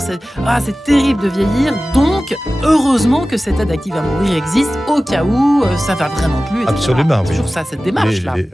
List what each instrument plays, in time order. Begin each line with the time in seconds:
Already playing: bandoneon F5
0.11 bandoneon E5
0.26 bandoneon D5
0.36 upright bass C2, upright piano C2 C3 F3 G#3 F4, string section G#3 C4 F4, bandoneon C5
0.65 bandoneon D5
0.88 upright bass D2, upright piano D2 D3 F3 A3 E4, string section F3 D4 E4, bandoneon E4 F4 C5
1.17 bandoneon E4 F4 B4
1.41 upright bass A1, upright piano A1 A2 D3 F3 A3 E4, string section F3 D4 E4
1.68 violin section C6
1.81 violin section B5
1.93 upright bass D2, upright piano D2 D3 F3 A3 E4, string section F3 D4 E4
2.07 violin section C6
2.33 violin section B5
2.46 upright piano A1 A2 D3 F3 A3 E4, upright bass A1, string section F3 D4 E4
2.58 violin section A5
2.98 upright bass G1, upright piano G1 G2 D3 A3 B3 G4, string section A3 B3 G4
3.50 upright piano D2 D3 A3 B3 G4, upright bass D2, string section A3 B3 G4, bandoneon C5
3.76 bandoneon D5
3.90 bandoneon A4 B4 F5
4.03 upright piano G1 G2 D3 A3 B3 G4, upright bass G1, string section A3 B3 G4
4.28 bandoneon E5
4.41 bandoneon G5
4.55 upright piano D2 D3 A3 B3 G4, upright bass D2, string section A3 B3 G4
4.67 bandoneon F5
4.93 bandoneon E5
5.06 upright piano C2 C3 D3 G3 C4 E4, upright bass C2, string section C4 D4 E4, bandoneon G4 D5
5.62 upright piano G1 G2 D3 G3 C4 E4, upright bass G1, string section C4 D4 E4, violin section B5
5.77 violin section C6
6.02 violin section B5
6.16 upright bass C2, upright piano C2 C3 D3 G3 C4 E4, string section C4 D4 E4
6.28 violin section A5
6.43 violin section G5
6.70 upright piano G1 G2 D3 G3 C4 E4, upright bass G1, string section C4 D4 E4
7.23 upright piano A1 A2 C3 A3 B3 E4, upright bass A1, string section B3 C4 A4
7.53 bandoneon C5
7.76 upright bass E1, upright piano E1 E2 C3 A3 B3 E4, string section B3 C4 A4, bandoneon D5
8.05 bandoneon B4 C5 E5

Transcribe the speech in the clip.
cette... Ah, c'est terrible de vieillir, donc heureusement que cette aide active à mourir existe au cas où euh, ça va vraiment plus. Absolument, oui. toujours ça, cette démarche-là,